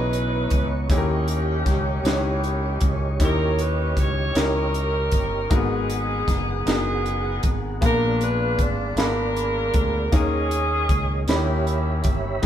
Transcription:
Already playing: B1 C#3 E3 B3 C#4 D#4 E4 G#4 B4 C#5 D#5 A#5 C#6
0.13 closed hi-hat
0.50 C#2, kick, closed hi-hat
0.89 D#2 D#3 A#3 C#4 D#4 E4 G4 G#4 D#5, kick, closed hi-hat
0.94 G4 A#4
1.28 closed hi-hat
1.66 C#2, kick, snare, closed hi-hat
2.04 C#2 A#3 C#4 D#4 E4 G4 B4, snare, closed hi-hat
2.08 G4
2.13 C#5
2.44 closed hi-hat
2.81 C#2, kick, closed hi-hat
3.20 D#2 D#3 C#4 D#4 E4 G4 A#4 C#5, kick, closed hi-hat
3.59 B4, closed hi-hat
3.97 C#2 C#5, kick, closed hi-hat
4.35 C#2 C#4 D#4 E4 G4 A#4, snare, closed hi-hat
4.74 closed hi-hat
5.12 G1, kick, closed hi-hat
5.50 G#1 G#2 A#3 B3 D#4 F#4 G#4 A#4 F#5, kick, closed hi-hat
5.54 B3 G#4
5.90 closed hi-hat
6.28 F#1, kick, snare, closed hi-hat
6.66 F#1 B3 D#4 F#4 G#4 A#4, snare, closed hi-hat
6.70 G#4
7.06 closed hi-hat
7.43 G#1, kick, closed hi-hat
7.81 A#1 A#2 A#3 B3 D4 F4 G#4 A#4 D5, kick, closed hi-hat
8.21 B4, closed hi-hat
8.59 G#1 D5, kick, closed hi-hat
8.96 G#1 B3 D4 F4 G#4 A#4 B5, snare, closed hi-hat
9.36 closed hi-hat
9.74 D2, kick, closed hi-hat
10.12 D#2 D#3 A#3 C#4 D#4 G#4 A#4 C#5 D#5, kick, closed hi-hat
10.51 closed hi-hat
10.89 C#2, kick, closed hi-hat
11.28 D#2 D#3 A#3 C#4 D#4 E4 G4 C#5 E5 B5, snare, closed hi-hat
11.67 closed hi-hat
12.04 G1, kick, closed hi-hat

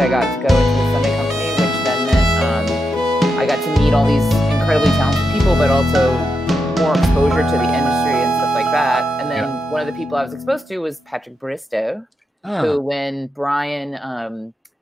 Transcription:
Already playing: B1 F#3 B3 D#4 F#4 B4
0.21 B3 D#4 F#4 A4
0.48 G#1 G#3 B3 E4 G#4 B4, kick, crash, ride
0.76 B4
1.03 G#3 B3 E4 C#5, ride
1.07 G#4
1.30 D#5
1.57 G#3 B3 E4 E5, snare, ride
1.61 G#4
1.85 B3 E4 G#4, ride
2.06 D#5
2.12 E2 G#3 B3 E4 G#4 E5, kick, ride
2.42 C#5
2.67 G#3 B3 E4 G#4, ride
2.93 B3 E4 G#4 B4
3.20 G#3 B3 E4 G#4, snare, ride
3.49 G#4, ride
3.76 A1 A2 E3 A3 C#4 E4 B4, kick, ride
4.03 B4
4.30 G#1 E3 A3 C#4 E4 C#5, ride
4.50 D5
4.60 D#5
4.84 F#1 E3 A3 C#4 E4, snare, ride
5.12 E5, ride
5.38 E1 E2 B2 E3 G#3 B3 E4, kick, ride
5.93 E3 G#3 B3 E4 F#5, ride
6.08 G#5
6.19 E3 G#3 B3 E4
6.24 F#5
6.35 E5
6.47 E3 G#3 B3 E4 C#5, snare, ride
6.77 E5, snare, ride
6.95 snare
7.01 E2 B2 E3 G#5, kick, clap, floor tom
7.06 G#3 B3 E4
7.31 D5 F#5
7.58 D5 F#5
7.85 D5 F#5
8.13 G#4 E5
8.38 G#4 E5
8.66 G#4 E5
8.94 E5

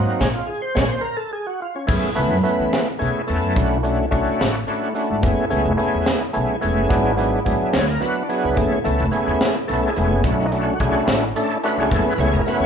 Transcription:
Already playing: F#3 A#3 C4 D#4 F#4
0.20 A#1 G#3 A#3 C#4 C#5, kick, snare
0.35 F4
0.46 G#4
0.62 C5
0.75 A#1 G#3 A#3 C#4 C#5, kick, snare
0.88 C5
1.01 A#4
1.17 A4
1.33 G#4
1.47 F#4
1.62 F4
1.76 C#4
1.87 F#2 A3 B3 C#4 E4 G#4, kick, crash
2.04 muted upright bass stroke
2.15 C#2 A3 B3 C#4 E4 B4, closed hi-hat
2.31 F#2
2.43 A3 B3 C#4 E4 B4, muted upright bass stroke, closed hi-hat
2.60 E3
2.73 snare, closed hi-hat
2.99 B2 A3 B3 C#4 E4 G#4, closed hi-hat
3.27 E2 A3 B3 C#4 E4 A4, closed hi-hat
3.43 F#2
3.55 B1 A3 C#4 D4 E4 F#4, kick, closed hi-hat
3.83 A3 C#4 D4 E4 F#4, closed hi-hat
4.11 B1 A3 C#4 D4 E4 F#4, kick, closed hi-hat
4.26 muted upright bass stroke
4.41 A1, snare, closed hi-hat
4.67 A3 C#4 D4 E4 F#4, closed hi-hat
4.84 A3
4.95 A3 C#4 D4 E4 F#4, closed hi-hat
5.10 G#2 E4
5.22 F#1 A3 B3 C#4 E4 G#4, kick, closed hi-hat
5.39 muted upright bass stroke
5.50 C#2 A3 B3 C#4 E4 G#4, closed hi-hat
5.65 F#1
5.77 A3 B3 C#4 E4 G#4, closed hi-hat
5.95 E2
6.06 snare, closed hi-hat
6.33 B1 A3 B3 C#4 E4 G#4, closed hi-hat
6.61 E1 A3 B3 C#4 E4 G#4, closed hi-hat
6.78 F#1
6.89 G#1 F#3 B3 D4 E4 G#4, kick, closed hi-hat
7.17 F#3 B3 D4 E4 G#4, closed hi-hat
7.45 G#1 F#3 B3 D4 E4 G#4, kick, closed hi-hat
7.62 muted upright bass stroke
7.73 D2 C#5, snare, closed hi-hat
7.90 A#4
8.00 F#3 B3 D4 E4 F#4 B4, closed hi-hat
8.18 D4
8.29 F#3 B3 D4 E4 G#4, closed hi-hat
8.34 F#4
8.44 C#2 B4
8.56 F#1 A3 B3 C#4 E4 G#4, kick, closed hi-hat
8.61 A4
8.72 C#5, muted upright bass stroke
8.84 C#2 A3 B3 C#4 E4 A4, closed hi-hat
9.00 F#1
9.11 A3 B3 C#4 E4 G#4, closed hi-hat
9.27 E2
9.41 snare, closed hi-hat
9.67 B1 A3 B3 C#4 E4 A4, closed hi-hat
9.83 G#4
9.96 E1 A3 B3 C#4 E4 G#4, closed hi-hat
10.11 F#1 C#4
10.24 B1 A3 C#4 D4 E4 F#4, kick, closed hi-hat
10.39 D#4
10.52 A3 C#4 D4 E4 F#4, closed hi-hat
10.69 F#4
10.80 B1 A3 C#4 D4 E4 F#4 G#4, kick, closed hi-hat
10.95 muted upright bass stroke
11.07 A1, snare, closed hi-hat
11.36 A3 C#4 D4 E4 A4, closed hi-hat
11.63 A3 C#4 D4 E4 F#4 B4, closed hi-hat
11.78 C#2 G#4
11.91 F#1 A3 B3 C#4 E4 G#4 A4, kick, closed hi-hat
12.05 B4, muted upright bass stroke
12.18 C#2 A3 B3 C#4 E4 G#4 C#5, closed hi-hat
12.32 F#1 A#4
12.46 A3 B3 C#4 E4 F#4 B4, muted upright bass stroke, closed hi-hat
12.59 E2 C#5

